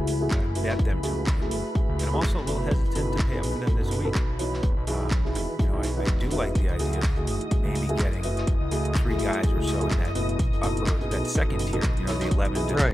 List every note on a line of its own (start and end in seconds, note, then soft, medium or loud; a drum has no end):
0.00 0.29 C#2 medium
0.00 2.71 E4 medium
0.00 3.36 A4 medium
0.00 6.57 B4 medium
0.00 0.42 D#5 medium
0.00 0.26 F#5 medium
0.00 2.71 G#5 medium
0.00 6.56 B5 medium
0.07 closed hi-hat medium
0.07 open hi-hat loud
0.21 0.36 A3 medium
0.21 0.36 E4 medium
0.21 0.36 F#4 medium
0.21 0.36 G#4 loud
0.31 0.77 F#1 medium
0.31 kick loud
0.31 snare loud
0.31 clap loud
0.31 closed hi-hat medium
0.55 0.81 A3 medium
0.55 0.81 E4 medium
0.55 0.81 F#4 medium
0.55 0.81 B4 medium
0.55 closed hi-hat medium
0.55 open hi-hat loud
0.69 snare medium
0.79 0.91 F#1 medium
0.79 kick loud
0.79 closed hi-hat medium
0.93 1.02 C#2 medium
1.03 1.53 C#2 loud
1.03 1.20 A3 medium
1.03 1.20 E4 medium
1.03 1.20 F#4 medium
1.03 1.20 G#4 medium
1.03 closed hi-hat medium
1.03 open hi-hat loud
1.27 kick loud
1.27 snare loud
1.27 clap loud
1.27 closed hi-hat medium
1.40 1.66 A3 medium
1.40 1.66 E4 medium
1.40 1.66 F#4 medium
1.40 1.66 G#4 medium
1.40 snare soft
1.51 1.63 F#1 medium
1.51 closed hi-hat medium
1.51 open hi-hat loud
1.75 2.01 A3 medium
1.75 2.01 E4 medium
1.75 2.01 F#4 medium
1.75 2.01 G#4 medium
1.75 kick loud
1.75 closed hi-hat medium
1.89 2.21 C#2 loud
1.99 snare soft
1.99 closed hi-hat medium
1.99 open hi-hat loud
2.13 2.28 A3 medium
2.13 2.28 E4 medium
2.13 2.28 F#4 medium
2.13 2.28 G#4 loud
2.22 2.69 F#1 medium
2.22 kick loud
2.22 snare loud
2.22 clap loud
2.22 closed hi-hat medium
2.37 snare soft
2.47 2.70 B2 medium
2.47 2.70 A3 medium
2.47 2.70 E4 medium
2.47 2.70 F#4 medium
2.47 2.70 B4 medium
2.47 closed hi-hat medium
2.47 open hi-hat loud
2.71 2.83 B1 loud
2.71 6.55 D#4 medium
2.71 kick loud
2.71 closed hi-hat medium
2.85 2.94 F#1 medium
2.85 closed hi-hat soft
2.95 3.45 F#1 loud
2.95 3.12 B2 medium
2.95 3.12 B3 medium
2.95 3.12 D#4 medium
2.95 3.12 F#4 medium
2.95 3.12 A4 medium
2.95 closed hi-hat medium
2.95 open hi-hat loud
3.09 5.41 B4 medium
3.19 kick loud
3.19 snare loud
3.19 clap loud
3.19 closed hi-hat medium
3.28 4.63 A5 medium
3.33 3.58 B2 medium
3.33 3.58 B3 medium
3.33 3.58 D#4 medium
3.33 3.58 F#4 medium
3.33 3.58 G#4 medium
3.33 closed hi-hat soft
3.43 3.55 B1 medium
3.43 closed hi-hat medium
3.43 open hi-hat loud
3.67 3.93 B2 medium
3.67 3.93 B3 medium
3.67 3.93 D#4 medium
3.67 3.93 F#4 medium
3.67 3.93 A4 medium
3.67 kick loud
3.67 closed hi-hat medium
3.81 4.13 F#1 loud
3.91 closed hi-hat medium
3.91 open hi-hat loud
4.05 4.20 B2 medium
4.05 4.20 B3 medium
4.05 4.20 D#4 medium
4.05 4.20 F#4 medium
4.05 4.20 A4 loud
4.15 4.61 B1 medium
4.15 kick loud
4.15 snare loud
4.15 clap loud
4.15 closed hi-hat medium
4.39 4.62 E3 medium
4.39 4.62 B3 medium
4.39 4.62 D#4 medium
4.39 4.62 F#4 medium
4.39 4.62 C#5 medium
4.39 closed hi-hat medium
4.39 open hi-hat loud
4.54 snare medium
4.63 4.75 E1 loud
4.63 kick loud
4.63 closed hi-hat loud
4.77 4.86 B1 medium
4.77 6.55 G#4 medium
4.86 5.37 B1 loud
4.86 5.04 E3 medium
4.86 5.04 D#4 medium
4.86 5.04 E4 medium
4.86 5.04 F#4 medium
4.86 5.04 G#4 medium
4.86 7.74 F#5 medium
4.86 closed hi-hat medium
4.86 open hi-hat loud
5.11 kick loud
5.11 snare loud
5.11 clap loud
5.11 closed hi-hat medium
5.25 5.50 E3 medium
5.25 5.50 D#4 medium
5.25 5.50 E4 medium
5.25 5.50 F#4 medium
5.25 5.50 G#4 medium
5.25 snare soft
5.35 5.47 E1 medium
5.35 clap soft
5.35 closed hi-hat medium
5.35 open hi-hat loud
5.59 5.85 E3 medium
5.59 5.85 D#4 medium
5.59 5.85 E4 medium
5.59 5.85 F#4 medium
5.59 5.85 G#4 medium
5.59 kick loud
5.59 closed hi-hat medium
5.73 6.05 B1 loud
5.83 snare soft
5.83 closed hi-hat medium
5.83 open hi-hat loud
5.97 6.22 E3 medium
5.97 6.22 D#4 medium
5.97 6.22 E4 medium
5.97 6.22 F#4 medium
5.97 6.22 B4 medium
6.07 6.53 E1 medium
6.07 kick loud
6.07 snare loud
6.07 clap loud
6.07 closed hi-hat medium
6.20 snare soft
6.30 6.54 D#4 medium
6.30 6.54 E4 medium
6.30 6.54 F#4 medium
6.30 6.54 B4 medium
6.30 closed hi-hat medium
6.30 open hi-hat loud
6.55 6.67 F#1 medium
6.55 10.39 E4 medium
6.55 12.91 D#5 medium
6.55 12.91 D#6 medium
6.55 kick loud
6.55 closed hi-hat medium
6.68 6.78 C#2 medium
6.68 11.03 A4 medium
6.68 closed hi-hat soft
6.73 10.39 G#5 medium
6.79 7.29 C#2 loud
6.79 6.96 A3 medium
6.79 6.96 E4 medium
6.79 6.96 F#4 medium
6.79 6.96 G#4 medium
6.79 closed hi-hat medium
6.79 open hi-hat loud
6.93 closed hi-hat soft
7.03 kick loud
7.03 snare loud
7.03 clap loud
7.03 closed hi-hat medium
7.16 7.42 A3 medium
7.16 7.42 E4 medium
7.16 7.42 F#4 medium
7.16 7.42 G#4 medium
7.16 closed hi-hat soft
7.27 7.39 F#1 medium
7.27 closed hi-hat medium
7.27 open hi-hat loud
7.41 closed hi-hat soft
7.51 7.77 A3 medium
7.51 7.77 E4 medium
7.51 7.77 F#4 medium
7.51 7.77 G#4 medium
7.51 kick loud
7.51 closed hi-hat medium
7.65 7.97 C#2 medium
7.75 closed hi-hat medium
7.75 open hi-hat loud
7.89 8.04 A3 medium
7.89 8.04 E4 medium
7.89 8.04 F#4 medium
7.89 8.04 G#4 loud
7.89 closed hi-hat soft
7.99 8.45 F#1 medium
7.99 kick loud
7.99 snare loud
7.99 clap loud
7.99 closed hi-hat medium
8.13 closed hi-hat soft
8.23 8.49 A3 medium
8.23 8.49 E4 medium
8.23 8.49 F#4 medium
8.23 8.49 B4 medium
8.23 closed hi-hat medium
8.23 open hi-hat loud
8.37 snare medium
8.37 closed hi-hat soft
8.47 8.59 F#1 loud
8.47 kick loud
8.47 closed hi-hat medium
8.61 8.70 C#2 medium
8.71 9.21 C#2 loud
8.71 8.88 A3 medium
8.71 8.88 E4 medium
8.71 8.88 F#4 medium
8.71 8.88 G#4 medium
8.71 closed hi-hat medium
8.71 open hi-hat loud
8.85 closed hi-hat soft
8.95 kick loud
8.95 snare loud
8.95 clap loud
8.95 closed hi-hat medium
9.09 9.34 A3 medium
9.09 9.34 E4 medium
9.09 9.34 F#4 medium
9.09 9.34 G#4 medium
9.09 snare soft
9.18 9.31 F#1 medium
9.18 closed hi-hat medium
9.18 open hi-hat medium
9.33 closed hi-hat medium
9.43 9.69 A3 medium
9.43 9.69 E4 medium
9.43 9.69 F#4 medium
9.43 9.69 G#4 medium
9.43 kick loud
9.43 closed hi-hat medium
9.57 9.89 C#2 loud
9.67 snare soft
9.67 closed hi-hat medium
9.67 open hi-hat loud
9.81 9.96 A3 medium
9.81 9.96 E4 medium
9.81 9.96 F#4 medium
9.81 9.96 G#4 loud
9.81 closed hi-hat medium
9.91 10.37 F#1 medium
9.91 kick loud
9.91 snare loud
9.91 clap loud
9.91 closed hi-hat medium
10.05 snare soft
10.05 closed hi-hat soft
10.15 10.38 B2 medium
10.15 10.38 A3 medium
10.15 10.38 E4 medium
10.15 10.38 F#4 medium
10.15 10.38 B4 medium
10.15 closed hi-hat medium
10.15 open hi-hat medium
10.29 closed hi-hat soft
10.39 10.51 B1 loud
10.39 12.91 D#4 medium
10.39 kick loud
10.39 closed hi-hat medium
10.52 10.62 F#1 medium
10.52 12.91 B4 medium
10.52 closed hi-hat soft
10.63 11.13 F#1 loud
10.63 10.80 B2 medium
10.63 10.80 B3 medium
10.63 10.80 D#4 medium
10.63 10.80 F#4 medium
10.63 10.80 A4 medium
10.63 closed hi-hat medium
10.63 open hi-hat medium
10.77 closed hi-hat medium
10.87 kick loud
10.87 snare loud
10.87 clap loud
10.87 closed hi-hat medium
11.01 11.26 B2 medium
11.01 11.26 B3 medium
11.01 11.26 D#4 medium
11.01 11.26 F#4 medium
11.01 11.26 G#4 medium
11.01 12.31 A5 medium
11.01 closed hi-hat soft
11.11 11.23 B1 medium
11.11 closed hi-hat medium
11.11 open hi-hat medium
11.25 closed hi-hat medium
11.35 11.61 B2 medium
11.35 11.61 B3 medium
11.35 11.61 D#4 medium
11.35 11.61 F#4 medium
11.35 11.61 A4 medium
11.35 kick loud
11.35 closed hi-hat medium
11.49 11.81 F#1 loud
11.59 closed hi-hat medium
11.59 open hi-hat loud
11.73 11.88 B2 medium
11.73 11.88 B3 medium
11.73 11.88 D#4 medium
11.73 11.88 F#4 medium
11.73 11.88 A4 loud
11.73 closed hi-hat medium
11.83 12.29 B1 medium
11.83 kick loud
11.83 snare loud
11.83 clap loud
11.83 closed hi-hat medium
11.97 closed hi-hat soft
12.07 12.30 E3 medium
12.07 12.30 B3 medium
12.07 12.30 D#4 medium
12.07 12.30 F#4 medium
12.07 12.30 C#5 medium
12.07 snare medium
12.07 closed hi-hat medium
12.07 open hi-hat loud
12.21 snare loud
12.21 closed hi-hat medium
12.21 closed hi-hat soft
12.31 12.43 E1 medium
12.31 kick loud
12.31 closed hi-hat medium
12.45 12.54 B1 medium
12.45 closed hi-hat soft
12.52 12.91 B1 loud
12.52 12.72 E3 medium
12.52 12.72 D#4 medium
12.52 12.72 E4 medium
12.52 12.72 F#4 medium
12.52 12.91 G#4 medium
12.52 12.72 G#4 medium
12.52 closed hi-hat medium
12.52 open hi-hat loud
12.69 closed hi-hat medium
12.79 kick loud
12.79 snare loud
12.79 clap loud
12.79 closed hi-hat medium